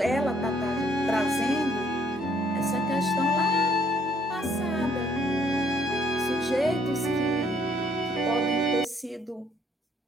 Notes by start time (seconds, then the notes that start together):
Already playing: F#4
0.04 E2 G#3 F#4 E5 G#5
0.40 B2 B3
0.76 F#3 C#4
1.13 E4
1.50 B3 G#4
1.86 E4
2.22 F#2 F#3 G#3 E4 A5
2.58 C#3
2.94 F#3
3.32 E4
3.69 A4
4.06 E4
4.41 E2 G#3 F#4 E5 G#5
4.79 B2 B3
5.17 F#3 C#4
5.55 E4
5.90 B3 G#4
6.28 E4
6.64 B1 B3 F#5
7.03 F#2 D4
7.41 F#3 E4
7.79 F#4
8.15 D4 B4
8.52 F#4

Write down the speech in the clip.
ela está tá, trazendo essa questão lá passada. Sujeitos que, que podem ter sido.